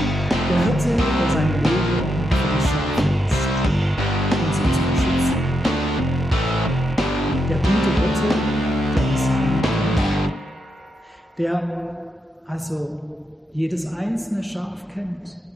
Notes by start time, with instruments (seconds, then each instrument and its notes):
Already playing: fingered electric bass G1
0.00 overdriven electric guitar G2 D3
0.30 fingered electric bass F1, overdriven electric guitar F2 C3 F3, snare, crash
0.66 fingered electric bass G1, overdriven electric guitar G2 D3
0.98 fingered electric bass C2, overdriven electric guitar C3 G3 C4, kick, crash
1.30 fingered electric bass G1, overdriven electric guitar G2 D3
1.64 fingered electric bass A#1, overdriven electric guitar A#2 F3 A#3, snare, crash
1.97 fingered electric bass G1, overdriven electric guitar G2 D3
2.31 fingered electric bass C2, overdriven electric guitar C3 G3 C4, kick, crash
2.65 fingered electric bass D2, overdriven electric guitar D3 A3 D4, kick
2.97 fingered electric bass G1, overdriven electric guitar G2 D3, snare, crash
3.31 fingered electric bass C2, overdriven electric guitar C3 G3 C4, kick
3.64 fingered electric bass G1, overdriven electric guitar G2 D3, kick, crash
3.97 fingered electric bass G1, overdriven electric guitar G2 D3 G3
4.31 snare, crash
4.65 fingered electric bass F1, overdriven electric guitar F2 C3 F3, kick
4.98 fingered electric bass F1, overdriven electric guitar F2 C3 F3, kick, crash
5.33 fingered electric bass F1, overdriven electric guitar F2 C3
5.65 fingered electric bass D2, overdriven electric guitar D3 A3 D4, snare, crash
5.98 fingered electric bass F1, overdriven electric guitar F2 C3
6.31 fingered electric bass A1, overdriven electric guitar A2 E3 A3, kick, crash
6.66 fingered electric bass F1, overdriven electric guitar F2 C3
6.98 fingered electric bass G1, overdriven electric guitar G2 D3 G3, snare, crash
7.32 fingered electric bass F1, overdriven electric guitar F2 C3
7.64 fingered electric bass C2, overdriven electric guitar C3 G3 C4, kick, crash
7.97 fingered electric bass D2, overdriven electric guitar D3 A3 D4, kick
8.30 snare, crash
8.97 fingered electric bass C2, overdriven electric guitar C3 G3 C4, kick, crash
9.63 fingered electric bass A1, overdriven electric guitar A2 E3 A3, snare, crash
9.97 fingered electric bass G1, overdriven electric guitar G2 D3 G3, kick, crash